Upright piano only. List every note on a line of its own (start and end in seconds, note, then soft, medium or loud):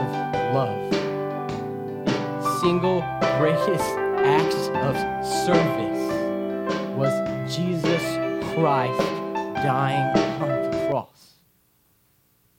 0.00 0.14 A5 medium
0.14 0.32 G5 medium
0.33 2.03 B4 medium
0.33 2.03 G5 loud
2.45 2.64 D6 loud
2.63 2.82 C6 medium
2.84 3.02 A5 medium
3.01 3.21 G5 medium
3.22 3.41 E5 medium
3.40 3.60 D5 medium
3.61 3.79 C5 medium
3.79 3.98 A4 medium
3.97 4.16 G4 medium
4.13 4.19 F#4 medium
4.18 4.93 G4 loud
4.75 4.96 A5 loud
4.94 5.30 G5 loud
5.31 5.53 G5 loud
5.51 6.12 E5 medium
6.09 6.70 D5 medium
6.66 6.75 C5 medium
7.04 8.17 E5 medium
9.35 9.40 A5 loud
9.55 9.91 G5 loud
9.93 10.15 G5 loud
10.14 10.44 E5 medium
10.40 10.51 D5 medium
10.49 10.92 E5 medium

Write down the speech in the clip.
of love. The single greatest act of service was Jesus Christ dying on the cross.